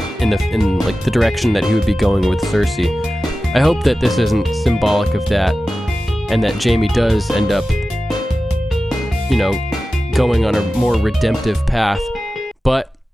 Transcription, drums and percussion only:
0.19 kick, closed hi-hat
0.40 kick, closed hi-hat
0.60 kick, closed hi-hat
0.80 snare, closed hi-hat
1.01 closed hi-hat
1.21 kick, closed hi-hat
1.41 closed hi-hat
1.62 snare, closed hi-hat
1.82 kick, closed hi-hat
2.02 kick, closed hi-hat
2.23 kick, closed hi-hat
2.43 snare, closed hi-hat
2.63 kick, closed hi-hat
2.83 kick, closed hi-hat
3.04 closed hi-hat
3.23 snare, closed hi-hat
3.44 kick, closed hi-hat
3.64 kick, closed hi-hat
3.85 kick, closed hi-hat
4.05 snare, closed hi-hat
4.26 closed hi-hat
4.46 kick, closed hi-hat
4.66 kick, closed hi-hat
4.86 snare, closed hi-hat
5.06 kick, closed hi-hat
5.26 kick, closed hi-hat
5.47 kick, closed hi-hat
5.67 snare, closed hi-hat
5.88 kick, open hi-hat
6.08 kick, closed hi-hat
6.28 closed hi-hat
6.49 snare, closed hi-hat
6.68 kick, closed hi-hat
6.89 kick, closed hi-hat
7.09 kick, closed hi-hat
7.29 snare, closed hi-hat
7.50 open hi-hat
7.70 kick, closed hi-hat
7.90 closed hi-hat
8.10 snare, closed hi-hat
8.30 kick, closed hi-hat
8.50 kick, closed hi-hat
8.71 kick, closed hi-hat
8.91 snare, closed hi-hat
9.12 kick, open hi-hat
9.32 kick, closed hi-hat
9.52 closed hi-hat
9.72 snare, closed hi-hat
9.92 kick, closed hi-hat
10.13 kick, closed hi-hat
10.34 kick, closed hi-hat
10.53 snare, closed hi-hat
10.73 open hi-hat
10.94 kick, closed hi-hat
11.14 kick, closed hi-hat
11.34 snare, closed hi-hat
11.55 kick, closed hi-hat

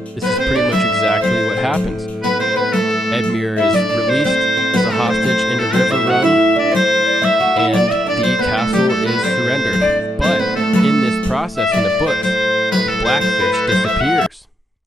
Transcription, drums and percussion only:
0.06 riq
0.22 riq
0.38 riq
0.73 riq
1.07 riq
1.24 riq
1.40 riq
1.74 riq
2.08 riq
2.24 riq
2.41 riq
2.73 riq
2.90 riq
3.24 riq
3.57 riq
3.73 riq
3.90 riq
4.24 riq
4.74 riq
4.91 riq
5.24 riq
5.73 riq
5.91 riq
6.24 riq
6.75 riq
7.23 riq
7.73 riq
7.91 riq
8.23 riq
8.73 riq
8.89 riq
9.24 riq
9.73 riq
9.89 riq
10.24 riq
10.73 riq
11.07 riq
11.23 riq
11.73 riq
11.89 riq
12.23 riq
12.72 riq
12.88 riq
13.21 riq
13.72 riq
13.88 riq
14.21 riq

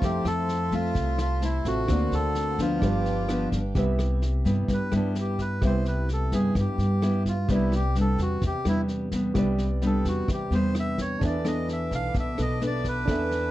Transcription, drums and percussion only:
0.02 kick, snare
0.25 cross-stick, snare
0.49 snare
0.72 kick, snare
0.95 kick, snare
1.18 cross-stick, snare
1.42 snare
1.65 kick, snare
1.88 kick, cross-stick, snare
2.12 snare
2.35 snare
2.58 kick, snare
2.82 kick, cross-stick, snare
3.05 snare
3.29 cross-stick, snare
3.52 kick, snare
3.75 kick, snare
3.99 cross-stick, snare
4.22 snare
4.45 kick, snare
4.68 kick, snare
4.92 cross-stick, snare
5.15 snare
5.39 kick, snare
5.62 kick, cross-stick, snare
5.85 snare
6.09 snare
6.32 kick, snare
6.55 kick, cross-stick, snare
6.79 snare
7.02 cross-stick, snare
7.25 kick, snare
7.48 kick, snare
7.72 cross-stick, snare
7.95 snare
8.18 kick, snare
8.42 kick, snare
8.65 cross-stick, snare
8.88 snare
9.12 kick, snare
9.35 kick, cross-stick, snare
9.58 snare
9.82 snare
10.05 kick, snare
10.28 kick, cross-stick, snare
10.52 snare
10.75 cross-stick, snare
10.98 kick, snare
11.21 kick, snare
11.45 cross-stick, snare
11.68 snare
11.91 kick, snare
12.15 kick, snare
12.38 cross-stick, snare
12.61 snare
12.84 kick, snare
13.08 kick, cross-stick, snare
13.31 snare

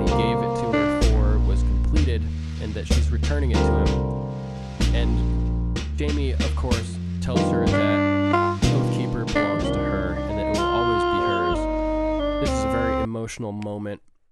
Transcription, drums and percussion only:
0.07 brush sweep, snare
1.01 snare, hi-hat pedal
1.96 brush sweep, snare
2.90 snare, hi-hat pedal
3.23 snare
3.54 snare
3.55 snare
3.86 brush sweep, snare
4.81 snare, hi-hat pedal
5.76 brush sweep, snare
6.08 snare
6.40 snare
6.71 snare, hi-hat pedal
7.36 snare
7.66 brush sweep, snare
8.62 snare, hi-hat pedal
9.27 snare
9.59 brush sweep, snare
10.54 brush sweep, snare, hi-hat pedal
11.50 brush sweep
12.45 brush sweep, snare, hi-hat pedal

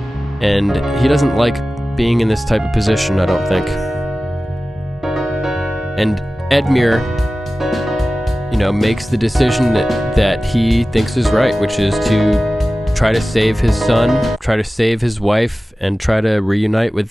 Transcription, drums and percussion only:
6.65 high tom
6.78 mid tom
6.92 mid tom
7.05 floor tom
7.19 kick, closed hi-hat
7.46 closed hi-hat
7.60 snare
7.73 snare, closed hi-hat
7.99 kick, closed hi-hat
8.27 kick, closed hi-hat
8.54 kick, closed hi-hat
8.81 snare, closed hi-hat
9.08 closed hi-hat
9.35 kick, closed hi-hat
9.62 closed hi-hat
9.76 snare
9.90 snare, closed hi-hat
10.16 kick, closed hi-hat
10.43 closed hi-hat
10.71 kick, closed hi-hat
10.97 snare, closed hi-hat
11.24 kick, closed hi-hat
11.52 closed hi-hat
11.79 closed hi-hat
12.06 snare, closed hi-hat
12.33 kick, closed hi-hat
12.60 kick, closed hi-hat
12.87 kick, closed hi-hat
13.14 snare, closed hi-hat
13.41 closed hi-hat
13.68 kick, closed hi-hat
13.95 closed hi-hat
14.22 snare, closed hi-hat

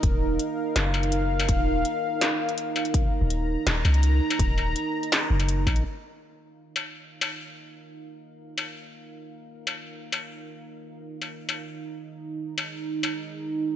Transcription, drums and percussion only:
0.03 kick, closed hi-hat
0.39 closed hi-hat
0.76 snare, closed hi-hat
0.94 struck metal
1.03 closed hi-hat
1.12 closed hi-hat
1.40 closed hi-hat, struck metal
1.49 kick, closed hi-hat
1.85 closed hi-hat
2.21 snare, closed hi-hat
2.49 closed hi-hat
2.58 closed hi-hat
2.76 struck metal
2.85 closed hi-hat
2.94 kick, closed hi-hat
3.30 closed hi-hat
3.67 snare, closed hi-hat
3.85 struck metal
3.94 closed hi-hat
4.03 closed hi-hat
4.30 closed hi-hat, struck metal
4.39 kick, closed hi-hat
4.58 struck metal
4.76 closed hi-hat
5.03 closed hi-hat
5.12 snare, closed hi-hat
5.40 closed hi-hat, struck metal
5.49 closed hi-hat
5.67 kick, struck metal
5.76 closed hi-hat
6.76 struck metal
7.21 struck metal
8.58 struck metal
9.67 struck metal
10.12 struck metal
11.22 struck metal
11.49 struck metal
12.58 struck metal
13.03 struck metal

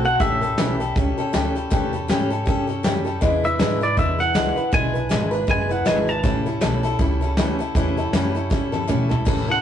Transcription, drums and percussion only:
0.04 closed hi-hat
0.20 kick, closed hi-hat
0.42 closed hi-hat
0.58 snare, closed hi-hat
0.81 closed hi-hat
0.96 kick, closed hi-hat
1.18 closed hi-hat
1.34 snare, closed hi-hat
1.56 closed hi-hat
1.72 kick, closed hi-hat
1.94 closed hi-hat
2.09 snare, closed hi-hat
2.32 closed hi-hat
2.47 kick, closed hi-hat
2.69 closed hi-hat
2.84 snare, closed hi-hat
3.07 closed hi-hat
3.22 kick, closed hi-hat
3.44 closed hi-hat
3.59 snare, closed hi-hat
3.82 closed hi-hat
3.97 kick, closed hi-hat
4.20 closed hi-hat
4.35 snare, closed hi-hat
4.57 closed hi-hat
4.73 kick, closed hi-hat
4.95 closed hi-hat
5.11 snare, closed hi-hat
5.33 closed hi-hat
5.48 kick, closed hi-hat
5.70 closed hi-hat
5.86 snare, closed hi-hat
6.08 closed hi-hat
6.24 kick, closed hi-hat
6.46 closed hi-hat
6.61 snare, closed hi-hat
6.84 closed hi-hat
6.99 kick, closed hi-hat
7.22 closed hi-hat
7.37 snare, closed hi-hat
7.60 closed hi-hat
7.75 kick, closed hi-hat
7.97 closed hi-hat
8.13 snare, closed hi-hat
8.35 closed hi-hat
8.51 kick, snare
8.73 high tom
8.89 mid tom
9.11 floor tom
9.27 kick, crash

